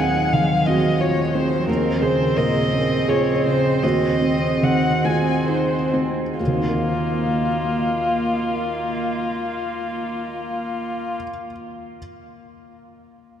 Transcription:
Already playing: felt piano D#2 G#4, cello F#3, analog synth pad D#4 G#4 D#5
0.00 felt piano C4, violin F#5
0.33 felt piano D#3, cello F3, violin F5
0.66 felt piano C4 F#4, violin D#5
1.00 felt piano F4, violin C#5
1.35 felt piano C4, violin C5
1.68 felt piano D#2, analog synth pad C#3, cello C4, violin A#4
2.02 felt piano C#3 G#4, violin C5
2.37 felt piano A#2 A#4, violin D#5
2.73 felt piano C#3
3.08 felt piano F4 G#4, violin C#5
3.46 felt piano C#3, violin C5
3.82 felt piano D#2 F#4, analog synth pad C4 G#4 D#5, violin D#5
4.22 felt piano C4
4.63 felt piano D#3, violin F#5
5.04 felt piano C4 F4, violin G#5
5.47 felt piano D#4 G#4, violin C5
5.93 felt piano C4
6.39 felt piano D#2 F#4, analog synth pad A#3 D#5 F5, cello A#3, violin F4
6.47 felt piano D#3
6.54 felt piano D#4
6.68 felt piano A#4
6.75 felt piano F5

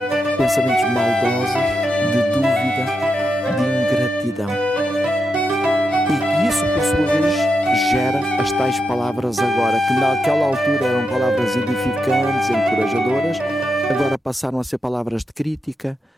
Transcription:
Already playing: viola da gamba G2, lute B3, fiddle B4
0.10 viola da gamba G2, lute D4, recorder D5, fiddle D5
0.24 lute D4, recorder D5, fiddle D5
0.39 lute E4, recorder E5, fiddle E5
0.68 lute F#4, recorder F#5, fiddle F#5
0.82 lute G4, recorder G5, fiddle G5
0.96 lute E4, recorder E5
1.25 lute F#4, recorder F#5, fiddle F#5
1.39 lute G4, recorder G5
1.55 lute E4, recorder E5, fiddle E5
1.83 lute D4, recorder D5
1.88 fiddle D5
2.30 fiddle D5
2.42 lute E4, recorder E5, fiddle E5
2.56 recorder F#5
2.86 lute G4, recorder G5
2.99 lute E4, recorder E5
3.05 fiddle E5
3.14 recorder D5
3.19 lute D4
3.43 lute C4, recorder C5, fiddle C5
3.48 recorder C5 D5
3.52 lute C4
3.58 lute D4, recorder D5, fiddle D5
4.48 lute B3, fiddle B4, recorder B4
4.76 viola da gamba G2, lute D4, fiddle D5, recorder D5
4.90 lute D4, recorder D5
5.04 lute E4, fiddle E5, recorder E5
5.34 lute F#4, fiddle F#5, recorder F#5
5.49 lute G4, fiddle G5, recorder G5
5.62 lute E4, fiddle E5, recorder E5
5.90 lute F#4, fiddle F#5, recorder F#5
6.06 lute G4, fiddle G5, recorder G5
6.21 lute E4, fiddle E5, recorder E5
6.49 lute D4, fiddle D5, recorder D5
6.77 lute B3, fiddle B4, recorder B4
7.05 lute D4, fiddle D5, recorder D5
7.20 lute D4, fiddle D5, recorder D5
7.34 fiddle E5, recorder E5
7.63 lute F#4, fiddle F#5, recorder F#5
7.95 recorder G5
8.22 lute G4, fiddle G5, recorder G5
8.31 recorder F#5
8.37 lute G4, fiddle G5, recorder G5
9.38 viola da gamba G2, lute G4, recorder G5
9.97 lute F#4
10.24 lute E4, recorder E5
10.52 lute D4, recorder D5
10.81 lute B3, recorder B4
11.08 lute C4, recorder C5
11.37 lute B3, recorder B4
11.61 lute C4
11.67 lute B3, recorder B4
11.96 lute D4, recorder D5
12.09 lute F#4, recorder F#5
12.23 lute G4, recorder G5
12.53 lute E4, recorder E5
12.66 lute F#4, recorder F#5
12.81 lute G4, recorder G5
12.96 lute F#4, recorder F#5
13.09 lute E4, recorder E5
13.33 recorder E5
13.40 lute D4, recorder D5
13.49 lute D4
13.62 lute D4
13.83 lute F#4
13.95 lute G4, recorder G5
13.99 viola da gamba G2

